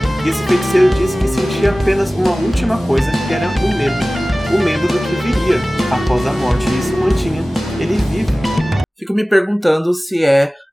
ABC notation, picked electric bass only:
X:1
M:4/4
L:1/8
Q:"Swing" 1/4=136
K:G
V:1 name="Picked electric bass" clef=bass
D,,2 C,, C,, F,, C, D,, A,,, | G,,, G,,, C,, =F,,2 G,,, G,,, G,,, | _B,,,2 G,,, =F,,,3 D,,2 | D,,, D,,, G,,, C,,2 D,,, D,,, D,,, |
=F,,,2 D,,, D,,, ^G,,, D,, F,,, C,, |]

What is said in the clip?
E esse feiticeiro disse que sentia apenas uma última coisa, que era o medo. O medo do que viria após a morte. E isso mantinha ele vivo. Fico me perguntando se é